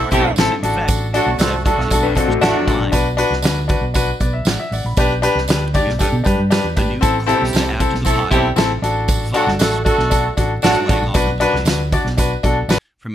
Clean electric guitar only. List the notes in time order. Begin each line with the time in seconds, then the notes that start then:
2.03 D4 B4
2.16 C4 A4
2.28 A3 F#4
2.41 E4
2.55 F#3 D4